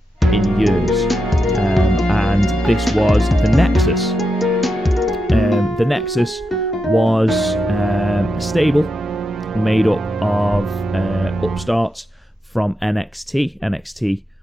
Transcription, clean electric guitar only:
0.22 F#3
0.44 A#3
0.88 F4
1.10 F#4
1.77 A#3
1.99 F3
2.21 A#3
2.65 F4
2.87 F5
3.53 A#3
3.75 F#3
3.97 A#3
4.41 F4
4.63 F#4
5.30 A#3

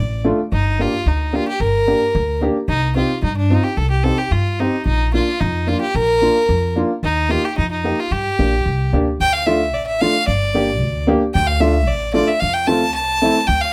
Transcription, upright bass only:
Already playing: A1
0.52 G1
1.06 D2
1.60 G1
2.15 D2
2.68 C2
3.23 G2
3.77 C2
4.31 G2
4.86 A#1
5.41 F2
5.95 A#1
6.49 F2
7.03 D#2
7.58 F2
8.11 G2
8.39 A#1
8.66 C2
8.93 D2
9.20 D2
9.74 A1
10.28 G1
10.81 D2
11.35 D2
11.89 A1
12.42 F2
12.95 C2
13.48 D2

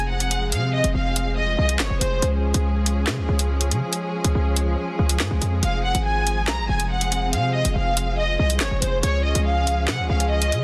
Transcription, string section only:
Already playing: F3 G#3 C4 G#4
2.22 C#4
5.63 C4
9.03 F3 G#3 C#4 G#4

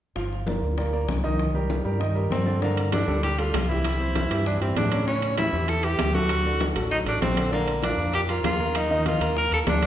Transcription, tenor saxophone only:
2.31 C4
2.63 A#3
2.93 D4
3.24 G4
3.38 F4
3.69 E4
4.47 D4
4.62 C4
4.77 D4
5.07 C#4
5.38 E4
5.69 A4
5.84 G4
6.14 F#4
6.91 D#4
7.08 D4
7.22 C4
7.53 A#3
7.84 D4
8.15 G4
8.29 F4
8.45 F4
8.77 D#4
9.07 F4
9.38 A#4
9.53 A4
9.69 D4

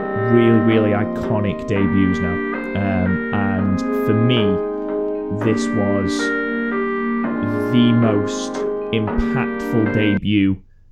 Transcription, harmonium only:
Already playing: A#4 D#5 C6
1.75 G3 D4 A#4
3.59 G#3 D#4 G5
5.40 G3 D4 A#4
7.23 D#3 G#3 G4
9.06 G3 D4 A#4

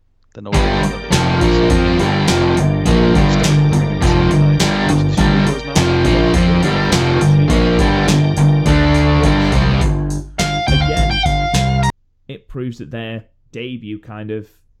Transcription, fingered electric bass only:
0.54 G1
0.83 muted fingered electric bass stroke
1.12 F1
1.41 A#1
1.70 F2
2.00 G1
2.29 F1
2.58 G1
2.86 A#1
3.15 G1
3.45 G1
3.74 G1
4.02 F1
4.32 G1
4.60 G1
4.89 G1
5.18 G1
5.48 muted fingered electric bass stroke
5.77 F1
6.05 A#1
6.34 F2
6.63 G1
6.92 F1
7.21 G1
7.49 A#1
7.79 G1
8.08 G1
8.37 G1
8.66 D2
9.24 G1
9.52 C2
9.81 G1
10.39 G1
10.68 D2
10.97 G1
11.25 G1
11.53 C2

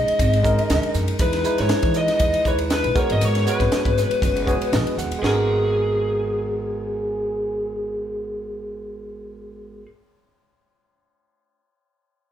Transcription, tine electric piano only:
Already playing: G#3 C#4 D#4 G#4
0.43 G#3 C#4 D#4 A#4
1.19 G#3 D#4 E4 B4
1.44 G#3 D#4 E4 B4
2.46 G#3 D#4 E4 B4
2.95 G#3 B3 F#4 A#4
3.45 G#3 B3 F#4 C#5
4.46 G#3 B3 F#4 G#4 C#5
4.73 D#5
4.98 F#5
5.19 G#3 B3
5.24 F#4 A#4

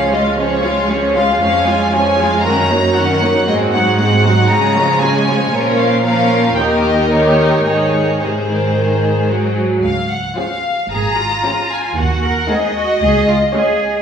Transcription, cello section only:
Already playing: C#2
1.41 F2
2.45 F#2
3.47 G#2
4.50 C#3
5.54 A#2
6.57 D#2
7.65 G#2
10.91 G#4
11.18 F4
11.97 F#4
12.23 A#4
12.49 G#4
12.75 F#4
13.02 G#4
13.28 F4
13.53 G#4

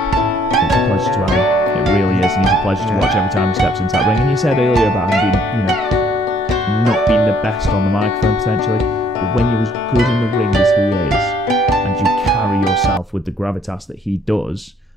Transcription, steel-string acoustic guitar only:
Already playing: E3 C#4 E4 A4
0.17 A2 E4
0.50 C#4
0.72 B2
1.06 C#3
1.30 D3 F#3 A3 D4 F#4
1.66 D4
1.88 F#3 F#4
2.23 A3
2.43 A2 D4
2.79 A3
3.01 F#3 D4
3.37 F#4
3.56 D3 F#4
3.94 D4
4.15 F#3 F#4
4.51 A3
4.73 A2 D4
5.08 A3
5.33 F#3 D4
5.68 F#4
5.91 D3 F#4
6.27 D4
6.49 F#3 F#4
6.85 A3
7.08 A2 D4
7.44 A3
7.67 F#3 D4
8.01 F#4
8.23 D3 F#4
8.59 D4
8.79 F#3 F#4
9.15 A3
9.39 A2 D4
9.75 A3
9.96 F#3 D4
10.33 F#4
10.55 G2 G4
10.92 D4
11.13 G3 G4
11.47 B3
11.68 D3 D4
12.05 B3
12.26 G3 D4
12.63 G4
12.85 G2 D4

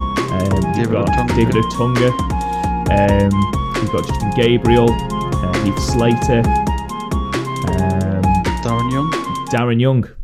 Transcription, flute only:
Already playing: C#6
0.28 C6
0.51 A#5
0.62 G#5
1.07 G#5
1.29 A#5
1.52 C6
1.74 C#6
2.08 C6
2.30 G#5
2.86 G#5
3.08 A#5
3.31 C6
3.53 C#6
3.87 C6
4.09 A#5
4.20 G#5
4.65 G#5
4.87 A#5
5.10 C6
5.32 C#6
5.66 C6
5.88 G#5
6.44 G#5
6.67 A#5
6.89 C6
7.12 C#6
7.45 C6
7.67 A#5
7.79 G#5
8.23 G#5
8.46 A#5
8.68 C6
8.90 C#6
9.24 C6
9.47 G#5

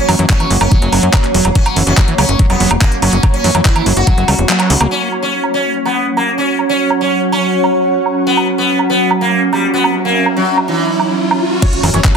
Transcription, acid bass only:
0.09 E3
0.19 E3
0.30 G3
0.40 E3
0.51 F#3
0.72 F#3
0.82 F#3
0.92 F#3
1.34 F#3
1.45 F#3
1.55 F#3
1.76 E3
1.87 E3
1.97 G3
2.08 E3
2.18 F#3
2.39 F#3
2.50 F#3
2.60 F#3
3.02 F#3
3.13 F#3
3.23 F#3
3.44 E3
3.55 E3
3.65 G3
3.76 E3
3.86 F#3
4.07 F#3
4.18 F#3
4.28 G3
4.49 F#3
4.70 F#4
4.81 A#3
11.62 F#3
11.83 E3
11.94 E3
12.04 G3

